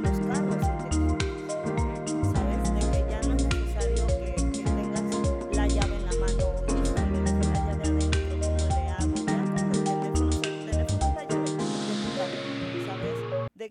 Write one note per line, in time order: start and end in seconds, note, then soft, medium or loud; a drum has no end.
0.00 0.03 D#3 medium
0.00 0.45 D#3 loud
0.00 0.04 G3 medium
0.00 0.46 G3 medium
0.00 0.04 A#3 medium
0.00 0.05 D#4 medium
0.00 11.60 F4 medium
0.00 0.05 G4 medium
0.00 11.60 F5 medium
0.04 0.33 G3 medium
0.04 0.46 A#3 medium
0.04 0.46 D#4 medium
0.04 0.46 G4 loud
0.04 kick loud
0.04 low conga medium
0.04 shaker soft
0.21 high bongo medium
0.21 shaker soft
0.33 0.49 G3 medium
0.33 low conga loud
0.33 shaker medium
0.48 1.61 D#3 medium
0.48 1.62 G3 medium
0.48 1.62 A#3 medium
0.48 1.63 D#4 medium
0.48 high conga medium
0.48 shaker soft
0.52 1.63 G4 medium
0.62 0.90 G5 loud
0.62 kick loud
0.62 shaker soft
0.79 high bongo medium
0.79 shaker soft
0.91 1.13 D#2 medium
0.91 1.19 D#4 medium
0.91 shaker medium
1.09 shaker soft
1.20 1.48 G4 medium
1.20 finger snap medium
1.20 kick medium
1.20 shaker soft
1.38 shaker soft
1.49 1.58 D#5 medium
1.49 shaker medium
1.64 2.32 D#3 medium
1.64 2.32 G3 medium
1.64 2.32 A#3 medium
1.64 2.33 D#4 medium
1.64 2.34 G4 medium
1.64 high conga medium
1.64 shaker soft
1.78 2.05 A#3 medium
1.78 kick loud
1.78 shaker soft
1.95 shaker soft
2.06 2.34 D#4 medium
2.06 high conga soft
2.06 shaker medium
2.23 2.32 G2 medium
2.23 shaker soft
2.34 3.16 A#1 medium
2.34 2.76 C#3 loud
2.34 2.76 G#3 medium
2.34 2.63 G#3 medium
2.34 2.77 A#3 medium
2.34 2.77 C4 medium
2.34 2.77 F4 loud
2.34 kick medium
2.34 open hi-hat soft
2.34 low conga medium
2.34 shaker soft
2.51 high bongo medium
2.51 shaker soft
2.64 2.80 G#3 medium
2.64 low conga medium
2.64 shaker medium
2.79 4.62 C#3 medium
2.79 4.63 G#3 medium
2.79 4.63 A#3 medium
2.79 4.64 F4 medium
2.79 open hi-hat medium
2.79 high conga medium
2.79 shaker soft
2.93 3.21 C#5 medium
2.93 kick loud
2.93 open hi-hat soft
2.93 shaker soft
3.09 high bongo medium
3.09 shaker soft
3.22 4.32 A#1 loud
3.22 3.50 C#4 medium
3.22 shaker medium
3.39 open hi-hat medium
3.39 shaker soft
3.51 3.79 F4 loud
3.51 finger snap medium
3.51 kick loud
3.51 open hi-hat soft
3.51 shaker soft
3.68 shaker soft
3.80 3.89 A#4 medium
3.80 shaker medium
3.96 open hi-hat medium
3.96 high bongo soft
3.96 shaker soft
4.08 4.24 C#5 medium
4.08 kick loud
4.08 open hi-hat soft
4.08 shaker soft
4.26 shaker soft
4.37 4.49 A#1 medium
4.37 4.65 C#4 medium
4.37 low conga loud
4.37 shaker medium
4.54 open hi-hat medium
4.54 high conga medium
4.54 shaker soft
4.65 5.07 C#3 loud
4.65 5.07 G#3 medium
4.65 4.94 G#3 medium
4.65 5.07 A#3 medium
4.65 5.08 F4 loud
4.65 kick medium
4.65 open hi-hat soft
4.65 low conga medium
4.65 shaker soft
4.83 high bongo medium
4.83 shaker soft
4.95 5.11 G#3 medium
4.95 low conga medium
4.95 shaker medium
5.09 6.64 C#3 medium
5.09 6.64 G#3 medium
5.09 6.65 A#3 medium
5.09 open hi-hat soft
5.09 high conga medium
5.09 shaker soft
5.13 6.66 F4 medium
5.24 5.52 C#5 medium
5.24 kick medium
5.24 open hi-hat soft
5.24 shaker soft
5.41 high bongo medium
5.41 shaker soft
5.52 5.83 A#1 loud
5.52 5.80 C#4 medium
5.52 shaker medium
5.69 open hi-hat medium
5.69 shaker soft
5.81 6.91 F1 medium
5.81 6.09 F4 loud
5.81 finger snap medium
5.81 kick medium
5.81 open hi-hat soft
5.81 shaker soft
5.99 shaker soft
6.10 6.20 A#4 medium
6.10 shaker medium
6.27 open hi-hat medium
6.27 high conga medium
6.27 shaker soft
6.39 6.55 C#5 loud
6.39 kick medium
6.39 open hi-hat soft
6.39 shaker soft
6.57 shaker soft
6.67 6.93 C#3 medium
6.67 6.94 G#3 medium
6.67 6.94 A#3 medium
6.67 6.94 C4 medium
6.67 6.96 C#4 medium
6.67 6.95 F4 loud
6.67 shaker medium
6.85 open hi-hat medium
6.85 shaker soft
6.96 7.78 D#2 loud
6.96 7.38 D#3 loud
6.96 7.38 G3 medium
6.96 7.25 G3 loud
6.96 7.38 A#3 medium
6.96 7.39 D#4 medium
6.96 7.39 G4 loud
6.96 kick medium
6.96 open hi-hat soft
6.96 low conga medium
6.96 shaker soft
7.14 high bongo medium
7.14 shaker soft
7.26 7.42 G3 medium
7.26 low conga medium
7.26 shaker medium
7.41 9.24 D#3 medium
7.41 9.24 G3 medium
7.41 9.25 A#3 medium
7.41 9.25 D#4 medium
7.41 9.26 G4 medium
7.41 open hi-hat medium
7.41 high conga medium
7.41 shaker soft
7.55 7.82 G5 medium
7.55 kick loud
7.55 open hi-hat soft
7.55 shaker soft
7.71 high bongo medium
7.71 shaker soft
7.84 8.93 D#2 loud
7.84 8.11 D#4 medium
7.84 shaker medium
8.01 open hi-hat medium
8.01 shaker soft
8.12 8.40 G4 medium
8.12 finger snap medium
8.12 kick medium
8.12 open hi-hat soft
8.12 shaker soft
8.30 shaker soft
8.41 8.51 D#5 medium
8.41 shaker medium
8.57 open hi-hat medium
8.57 high bongo soft
8.57 shaker soft
8.70 8.86 G5 loud
8.70 kick medium
8.70 open hi-hat soft
8.70 shaker soft
8.88 shaker soft
8.98 9.11 D#2 medium
8.98 9.27 D#4 medium
8.98 low conga medium
8.98 shaker medium
9.15 open hi-hat medium
9.15 high conga medium
9.15 shaker soft
9.27 9.69 D#3 loud
9.27 9.69 G3 medium
9.27 9.55 G3 loud
9.27 9.69 A#3 medium
9.27 9.70 D#4 medium
9.27 9.70 G4 loud
9.27 open hi-hat soft
9.27 low conga medium
9.27 shaker soft
9.43 high bongo medium
9.43 shaker soft
9.56 9.72 G3 medium
9.56 low conga medium
9.56 shaker medium
9.72 11.26 D#3 medium
9.72 11.27 G3 medium
9.72 11.27 A#3 medium
9.72 11.27 D#4 medium
9.72 11.28 G4 medium
9.72 open hi-hat medium
9.72 high conga medium
9.72 shaker soft
9.86 10.13 G5 loud
9.86 open hi-hat soft
9.86 shaker soft
10.02 high bongo medium
10.02 shaker soft
10.14 10.36 D#2 loud
10.14 10.42 D#4 medium
10.14 shaker medium
10.32 open hi-hat medium
10.32 shaker soft
10.44 10.71 G4 loud
10.44 finger snap medium
10.44 open hi-hat soft
10.44 shaker soft
10.61 shaker soft
10.72 10.84 D#2 loud
10.72 10.82 D#5 medium
10.72 shaker medium
10.89 10.98 G2 medium
10.89 open hi-hat medium
10.89 high conga medium
10.89 shaker soft
11.01 11.13 C#2 medium
11.01 11.17 G5 medium
11.01 open hi-hat soft
11.01 shaker soft
11.19 shaker soft
11.29 11.55 D#3 medium
11.29 11.56 G3 medium
11.29 11.56 A#3 medium
11.29 11.57 D#4 medium
11.29 11.56 D#4 medium
11.29 11.56 G4 loud
11.29 high conga soft
11.29 shaker medium
11.46 open hi-hat medium
11.46 shaker soft
11.57 13.48 A#2 medium
11.57 11.99 C#3 medium
11.57 12.00 G#3 medium
11.57 11.86 G#3 medium
11.57 12.00 A#3 medium
11.57 12.00 C4 medium
11.57 12.01 F4 loud
11.57 downlifter medium
11.75 high bongo medium
11.88 12.03 G#3 medium
11.88 13.48 G#4 medium
12.02 13.48 C#3 medium
12.02 13.48 G#3 medium
12.02 13.48 A#3 medium
12.02 high conga medium
12.06 13.48 F4 medium
12.06 13.48 C#6 medium
12.12 13.48 A#3 medium
12.17 12.44 C#5 medium
12.33 high bongo medium
12.45 12.73 C#4 medium
12.61 low conga medium
12.74 13.02 F4 medium
13.03 13.12 A#4 medium
13.03 low conga medium
13.19 high bongo soft
13.32 13.47 C#5 medium